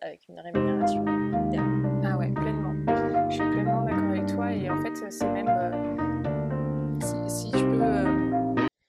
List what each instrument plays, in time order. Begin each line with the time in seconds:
0.54 fingered electric bass F1, tine electric piano G#3 D#4 G4, grand piano C4
0.81 fingered electric bass G#1, grand piano F4
0.94 fingered electric bass G#1
1.07 grand piano D#4
1.20 fingered electric bass F1
1.32 fingered electric bass D#2, grand piano F4
1.58 fingered electric bass C2, grand piano D#4
1.84 grand piano D4
2.36 fingered electric bass D2, grand piano D#4
2.87 fingered electric bass G1, tine electric piano A#3 D#4 G4, grand piano A#3
3.14 grand piano F4
3.39 grand piano D#4
3.53 fingered electric bass C2
3.66 grand piano F4
3.91 fingered electric bass G2, grand piano D#4
4.17 grand piano D4
4.56 fingered electric bass G1
4.69 grand piano D#4
5.20 fingered electric bass G1, tine electric piano A#3 D4 F4, grand piano D4
5.46 fingered electric bass A#1, grand piano F4
5.60 fingered electric bass A#1
5.72 grand piano D4
5.86 fingered electric bass G1
5.98 fingered electric bass F1, grand piano D#4
6.24 fingered electric bass D2, grand piano D4
6.50 grand piano C4
7.02 fingered electric bass A#1, grand piano D4
7.53 fingered electric bass C2, tine electric piano C4 D#4 G4, grand piano C4
7.79 fingered electric bass D#2, grand piano F4
8.05 grand piano D#4
8.18 fingered electric bass A#1
8.31 grand piano F4
8.57 fingered electric bass C3, grand piano D#4